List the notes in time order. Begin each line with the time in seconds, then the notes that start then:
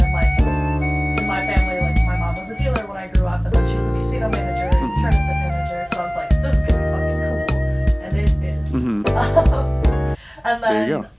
Already playing: G#3 C#4 D#4 F#4 A#4
0.00 C#2 F#5, kick
0.22 kick
0.37 D2 A3 D4 D#4 F#4 A#4 A5, kick, closed hi-hat
0.47 C5
0.79 F#5, closed hi-hat
1.17 C2, cross-stick, closed hi-hat
1.57 kick, open hi-hat
1.81 D2
1.96 A1, kick, closed hi-hat
2.36 closed hi-hat
2.59 C2
2.75 cross-stick, closed hi-hat
2.98 closed hi-hat
3.14 A1, kick, closed hi-hat
3.52 A#1 D3 A#3 F4 G4 C5, kick, closed hi-hat
3.94 closed hi-hat
4.28 G5
4.33 C2 F5, cross-stick, closed hi-hat
4.71 A#5, kick, open hi-hat
4.96 D2, closed hi-hat
5.10 G5, kick, closed hi-hat
5.50 F5, closed hi-hat
5.89 F5, cross-stick, closed hi-hat
6.30 D2 D#5, kick, closed hi-hat
6.53 kick
6.68 D#2 A#3 D#4 F4 G4 D#5, kick, closed hi-hat
7.10 closed hi-hat
7.48 C2, cross-stick, closed hi-hat
7.87 kick, closed hi-hat
8.10 D2, closed hi-hat
8.27 kick, closed hi-hat
8.66 closed hi-hat
9.04 G1 B3 E4 G4 A4 D5, cross-stick, closed hi-hat
9.29 closed hi-hat
9.45 C2, kick, closed hi-hat
9.82 C#2 A#3 D#4 F#4 G#4 C5, kick, closed hi-hat
9.92 C#5
10.08 cross-stick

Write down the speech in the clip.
and like. In my family, like my mom was a dealer when I grew up, and then she was a casino manager and Mhm. tournament manager. So I was like, this is gonna be fucking cool, and it is. Mhm. and There then.